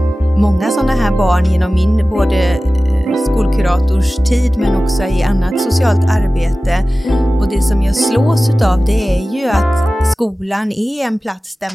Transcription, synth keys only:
0.00 0.60 A3 medium
0.00 0.61 D4 medium
0.00 0.62 E4 medium
0.00 0.63 G4 medium
0.00 0.64 C5 medium
0.62 2.13 A3 medium
0.62 2.14 D4 medium
0.62 2.15 E4 medium
0.67 2.16 G4 medium
0.67 2.17 C5 medium
2.15 3.05 C4 medium
2.15 3.06 D4 medium
2.15 3.07 E4 medium
2.20 3.08 G4 medium
2.20 3.09 B4 medium
3.06 4.58 C4 medium
3.06 4.59 D4 medium
3.06 4.60 E4 medium
3.12 4.61 G4 medium
3.12 4.62 B4 medium
4.59 5.50 C4 medium
4.59 5.51 E4 medium
4.59 5.51 F4 medium
4.65 5.52 G4 medium
4.65 5.53 A4 medium
5.52 7.03 C4 medium
5.52 7.04 E4 medium
5.52 7.05 F4 medium
5.57 7.06 G4 medium
5.57 7.07 A4 medium
7.05 7.95 B3 medium
7.05 7.96 C4 medium
7.05 7.97 E4 medium
7.10 7.98 G4 medium
7.10 7.99 A4 medium
7.97 9.48 B3 medium
7.97 9.49 C4 medium
7.97 9.50 E4 medium
8.02 9.51 G4 medium
8.02 9.52 A4 medium
9.50 10.14 A3 medium
9.50 10.14 D4 medium
9.50 10.14 E5 medium
9.55 10.14 G4 medium
9.55 10.14 C5 medium

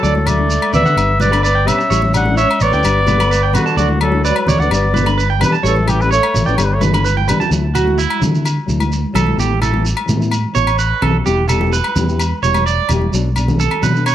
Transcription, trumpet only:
0.00 0.28 A4 medium
0.27 0.74 D5 medium
0.74 1.17 E5 loud
1.21 1.42 D5 medium
1.43 1.68 D5 loud
1.67 2.14 E5 loud
2.15 2.36 F#5 loud
2.37 2.63 E5 loud
2.61 3.54 D5 loud
3.54 3.76 F#4 medium
3.77 3.99 F#4 medium
4.01 4.23 A4 medium
4.24 4.50 B4 medium
4.49 4.61 C#5 medium
4.60 4.71 D5 medium
4.73 5.12 D5 medium
5.44 5.54 B4 medium
5.67 5.90 A4 medium
5.89 6.02 G4 medium
6.01 6.10 B4 medium
6.11 6.47 C#5 loud
6.45 6.56 D5 medium
6.55 6.66 C#5 medium
6.64 6.75 B4 medium
6.73 6.82 C#5 medium

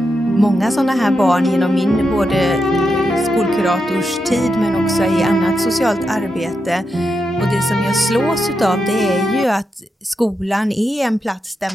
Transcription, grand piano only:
0.00 1.85 D#2 soft
0.00 0.50 D#3 soft
0.27 0.88 G3 soft
0.65 1.28 G4 soft
1.03 1.71 C4 soft
1.44 1.89 G4 soft
1.90 4.27 C#2 soft
2.32 2.95 C#3 soft
2.72 3.33 F3 soft
3.09 3.72 A#4 soft
3.47 4.13 F4 soft
3.87 4.30 A#4 soft
4.30 6.89 C2 soft
4.73 5.41 G2 soft
5.16 5.83 G3 soft
5.59 6.27 G4 soft
6.00 6.74 C4 soft
6.45 6.93 G4 soft
6.93 9.42 F2 soft
7.38 8.03 C3 soft
7.78 8.41 G#3 soft
8.18 8.82 F4 soft
8.57 9.27 G#3 soft
8.99 9.45 F4 soft

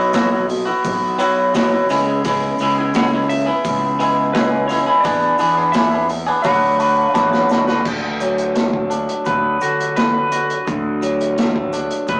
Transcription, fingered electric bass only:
0.00 0.68 B1 medium
0.85 1.74 B1 medium
1.90 2.50 C#2 loud
2.60 3.49 C#2 loud
3.65 4.85 C#2 loud
5.05 5.35 E2 medium
5.41 6.30 E2 medium
6.45 7.05 D2 medium
7.15 7.47 E2 medium
7.51 7.83 D2 medium
7.86 9.06 D2 medium
9.27 9.57 D2 medium
9.62 10.52 D3 medium
10.68 11.88 D2 medium
12.09 12.20 D2 medium

